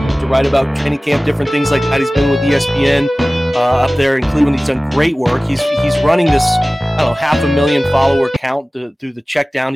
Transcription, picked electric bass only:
0.10 D2
0.61 D2
1.14 A1
1.65 A#1
2.16 A1
2.67 A1
3.19 E2
3.71 F#1
4.23 D2
4.75 D2
5.26 A1
5.77 B1
6.29 A1
6.81 A1
7.33 E2
7.84 F#1

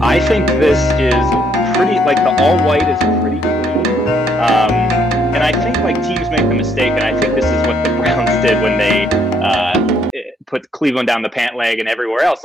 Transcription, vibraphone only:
0.06 D#5
0.49 C5
0.70 D#5
1.12 G5
1.55 F5
1.75 F#5
1.97 F#5
3.43 D#5
3.86 B4
4.07 D#5
4.49 F#5
4.70 F#5
4.91 F5
5.33 D#5
5.54 F5
6.81 D#5
7.23 C5
7.43 D#5
8.06 F5
8.26 D#5

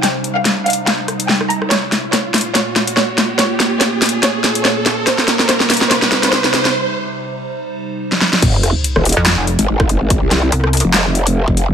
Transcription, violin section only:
0.03 G5
0.36 F5
0.66 F5
0.87 F5
1.29 G5
1.50 A#5
1.71 C#5
2.13 C#5
2.55 C#5
2.97 C#5
3.39 C#5
3.81 C#5
4.23 C#5
4.65 C#5
5.07 C5
5.49 C5
5.91 C5
6.33 C5

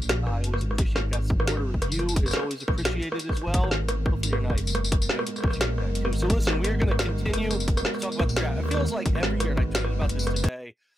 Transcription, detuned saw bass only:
Already playing: A#1
0.27 F#1
0.61 G#1
0.78 G#1
1.65 F#1
2.68 A#1
3.47 G#1
3.54 G#1
4.40 F#1
5.44 A#1
5.78 F#1
6.13 G#1
6.30 G#1
7.16 F#1
8.19 A#1
8.54 D#2
9.06 G#1
9.92 F#1

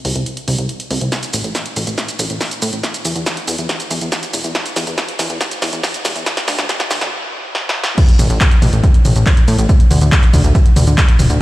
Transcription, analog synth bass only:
0.05 C2
0.16 C2
0.48 C2
0.58 C2
0.91 C2
1.01 C2
1.33 A1
1.44 A1
1.76 A1
1.87 A1
2.19 A1
2.30 A1
2.62 A2
2.73 A1
3.05 E2
3.16 E2
3.48 E2
3.58 E2
3.91 E2
4.01 E2
4.33 E1
4.44 E2
4.76 E2
4.87 E2
5.19 E2
5.30 E2
5.62 E2
5.73 E2
6.05 E1
6.16 E2
6.48 D2
6.58 D2
6.91 D2
7.01 D2
8.19 A1
8.30 A1
8.62 A1
8.73 A1
9.05 A1
9.16 A1
9.48 A2
9.58 A1
9.91 D2
10.01 D2
10.33 D2
10.44 D2
10.76 D2
10.87 D2
11.19 D1
11.30 D2

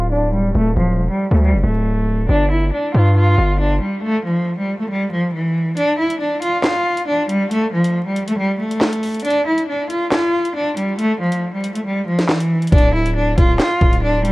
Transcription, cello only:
0.12 D4
0.33 G3
0.55 A3
0.77 F3
1.10 G3
1.32 A3
1.42 G3
1.64 A3
2.29 D4
2.51 E4
2.73 D4
2.94 F4
3.16 F4
3.60 D4
3.81 G3
4.03 A3
4.25 F3
4.58 G3
4.79 A3
4.90 G3
5.12 F3
5.33 E3
5.77 D4
5.99 E4
6.20 D4
6.42 F4
6.64 F4
7.07 D4
7.29 G3
7.51 A3
7.73 F3
8.06 G3
8.28 A3
8.38 G3
8.60 A3
9.25 D4
9.47 E4
9.68 D4
9.90 F4
10.12 F4
10.55 D4
10.77 G3
10.99 A3
11.21 F3
11.54 G3
11.75 A3
11.86 G3
12.07 F3
12.29 E3
12.73 D4
12.94 E4
13.16 D4
13.38 F4
13.60 F4
14.03 D4
14.25 G3

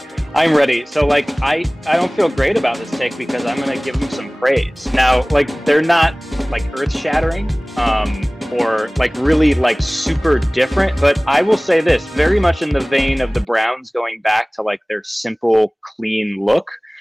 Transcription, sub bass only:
4.56 G1
4.85 G1
5.12 A#1
6.31 G1
6.58 A#1
7.13 G1
7.49 G1
7.78 G1
8.05 A#1
9.24 C2
9.51 D#2
10.06 C2
10.42 C2
10.70 C2
10.97 D#2
12.17 C2
12.44 D#2
12.98 F1
13.36 F1

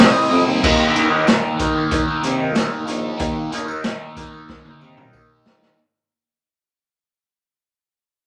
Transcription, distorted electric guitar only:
Already playing: C3
0.00 G3 C4
0.30 C3 G3 C4
0.46 G3 C4
0.62 D#3 A#3 D#4
0.95 D#3 A#3 D#4
1.10 A#3 D#4
1.25 D#3 A#3 D#4
1.58 D#3 A#3 D#4
1.75 A#3 D#4
2.07 A#3 D#4
2.22 D#3 A#3 D#4
2.39 A#3 D#4
2.54 D#3 A#3 D#4
2.86 D#3 A#3 D#4
3.18 D#3 A#3 D#4
3.52 D#3 A#3 D#4
3.66 A#3 D#4
3.83 D#3 A#3 D#4
4.16 D#3 A#3 D#4
4.32 A#3 D#4
4.64 A#3 D#4
4.81 D#3 A#3 D#4
4.97 A#3 D#4
5.14 D#3 A#3 D#4
5.46 D#3 A#3 D#4

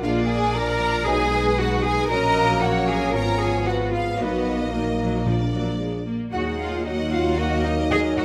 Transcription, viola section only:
0.04 A#3 D4
0.55 F3 F4
0.80 F3
1.07 G#3 D#4
1.58 D#4
2.11 F#3 F#4
2.62 F#3 A#4
3.14 F3 F4
3.66 G#3 F4
4.19 F#3 F#4
4.72 D#3
4.99 F#3
5.26 F3
5.51 F#3
5.79 G#3
6.06 A#3
6.33 A#3 D#4
6.86 F#4
7.38 A#4
7.91 F#3 A#4

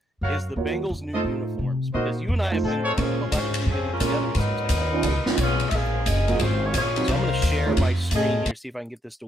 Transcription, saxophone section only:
2.65 F3 C4 D#4 A4
2.99 G#3 F4 C5 C#5
3.34 G#3 C#4 F4 C5
3.69 F3 C4 C#4 G#4
3.92 G#3 C#4 F4 A#4
4.02 G#3 C#4 F4 A#4
4.37 F#3 D#4 A#4 B4
5.41 B3 F4 G#4 C#5
5.69 E5
5.75 C#4 G#4 A#4 F5
6.08 C#4 G#4 A#4 D#5
6.42 G#3 C#4 F4 C5
6.65 A#3 F4 G#4 C#5
6.77 A#3 F4 G#4 C#5
7.11 D#4 A#4 C5 F5
8.15 C#4 G#4 A4 D#5

